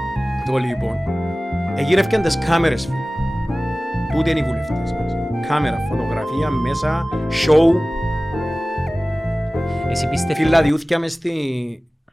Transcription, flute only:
Already playing: A#5
0.16 G#5
0.70 D#5
0.77 E5
1.07 F5
1.98 G5
2.90 A#5
3.49 A5
4.10 E5
4.71 F5
5.32 G5
5.86 G#5
5.93 A5
6.22 C6
7.67 A5
7.73 A#5
8.34 A5
8.87 D#5
8.96 E5
9.56 F5
10.17 G5

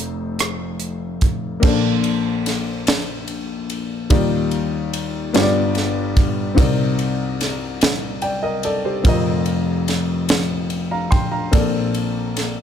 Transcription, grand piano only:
Already playing: F1 F2 A3 D#4 F4 C5
1.60 A#1 A#2 A#3 C#4 A4
1.64 D4 C5
4.10 D#2 D#3 G3 D#4 F4 D5
5.33 G1 G2 B3 F4 G4 C#5
5.42 D5
6.55 C2 C3 C4 D#4 A#4
6.60 D5
8.22 D5 G5
8.43 A#4 D#5
8.65 A4 D5
8.85 G4 C5
9.04 F1 F2 C4 F4 A#4
9.09 D#5
10.91 F5 A#5
11.11 G5 C6
11.31 F5 A#5
11.51 A#1 A#2 C4 A4 A#4 D5

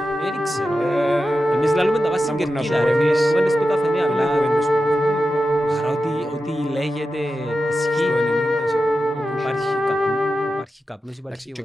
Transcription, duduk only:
Already playing: G4
0.66 F4
1.26 A4
2.68 A#4
3.59 A4
7.45 A#4
8.59 A#4
8.70 A4
9.15 A4
9.25 G4
10.62 G4

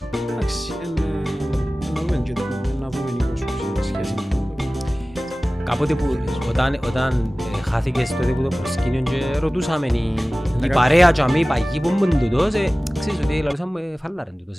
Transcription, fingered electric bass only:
0.13 A#2
0.97 G2
1.40 D2
2.37 G2
3.20 C2
3.63 G2
4.59 C2
5.43 F2
5.86 C2
6.83 F1
7.11 G1
7.39 A1
7.67 A#1
8.09 F2
9.07 A#1
9.90 D2
10.32 A1
11.29 D2
12.11 G1
12.54 D2

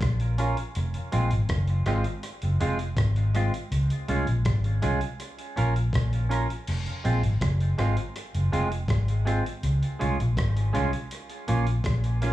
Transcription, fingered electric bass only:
0.01 A#1
0.76 F1
1.13 A#1
1.31 G#1
1.50 F#1
1.86 G#1
2.43 F#1
2.62 F1
2.97 G#1
3.71 C#2
4.09 C2
4.27 A#1
4.46 G#1
4.84 C2
5.58 A#1
5.94 A#1
6.68 F1
7.05 A#1
7.23 G#1
7.41 F#1
7.78 G#1
8.35 F#1
8.53 F1
8.89 G#1
9.63 C#2
10.02 C2
10.20 A#1
10.37 G#1
10.76 C2
11.49 A#1
11.84 A#1

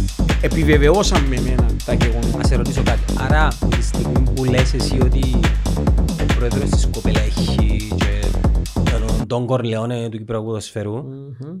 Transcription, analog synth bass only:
0.19 G1
0.51 G1
0.62 D2
0.83 G1
1.05 G1
1.37 G1
1.48 G1
1.69 G1
1.91 G1
2.23 G1
2.34 D2
2.55 G1
2.76 G1
3.09 G1
3.19 G1
3.41 G1
3.62 G1
3.94 G1
4.05 D2
4.26 G1
4.48 G1
4.80 G1
4.91 G1
5.12 G1
5.33 G1
5.66 G1
5.76 D2
5.98 D2
6.19 G1
6.51 G1
6.62 G1
6.83 F1
7.05 F1
7.37 F1
7.48 C2
7.69 F1
7.91 F1
8.23 F1
8.34 F1
8.55 F1
8.76 F1
9.09 F1
9.19 C2

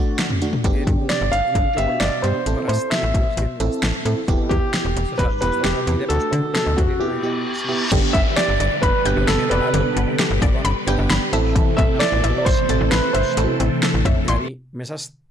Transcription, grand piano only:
Already playing: D5
1.09 D5
1.32 F5
1.77 E5
2.00 D5
2.22 C5
2.68 C5
2.90 E5
4.49 G4
5.18 B4
5.41 B4
5.63 G4
6.09 A4
6.54 A4
6.77 F#4
7.00 G4
8.13 E5
8.36 D5
8.82 B4
9.27 A4
9.50 B4
11.77 E5
11.99 D5
12.38 D5
12.45 C5
12.91 B4
13.13 C5

